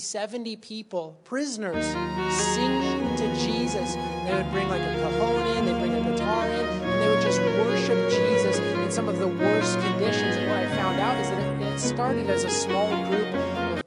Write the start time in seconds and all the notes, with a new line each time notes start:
1.71 D#2 F#3 D#4 A#5
1.94 D#4 F4
2.16 F#3 F#4
2.38 D#4 G#4
2.60 F#3
2.82 D#4 F#4
3.02 D#2 F3 B3 G#5
3.26 F4
3.47 F3
3.67 F4
3.89 F3
4.10 F4
4.30 D2 F4 F5
4.52 F4 F#4
4.73 F3 G#4
4.94 F4 A#4
5.16 F3
5.36 F4
5.57 D#2 F#3 A#3
5.80 D#4
6.01 F#3
6.20 D#4 F4 D#5
6.41 F#3 D#4
6.63 D#4 D#5
6.84 A#2 C#5
7.06 C#4
7.26 F#3 B4
7.47 C#4 A#4
7.68 F#3 G#4
7.90 C#4 A#4
8.10 G#2 F3 B4
8.32 C#4
8.53 F3 G#4
8.75 C#4 F4
8.97 F3
9.18 C#4
9.39 A#2 F#3 D#4 C#5
9.60 F#3 F4
9.82 C#4 F#4 C#5
10.04 G#2 B3 G#4 D#5
10.27 B3
10.48 D#4 B4
10.71 C#2 A#3 C#4 F#5
10.94 C#4
11.18 F#4 A#4
11.38 C#2 G#3 C#5
11.62 C#4 D#5
11.82 B3 F4 G#4 B4
12.05 F#2 A#3 A#4
12.27 F#4 A#4 A#5
12.47 C#4 G#4 G#5
12.51 F#4 A#4
12.69 F#3 C#4 F#4 F#5
12.73 A#4
12.91 F4 F#4 A#4 F5
13.12 C#4 D#4 F#4 A#4 D#5
13.33 F2 A#3 C#4 C#5
13.55 F4 G#4 B4 F5
13.76 D#4 D#5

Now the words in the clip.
70 people, prisoners, singing to Jesus. They would bring like a cajon in, they'd bring a guitar in, and they would just worship Jesus in some of the worst conditions. And what I found out is that it, it started as a small group of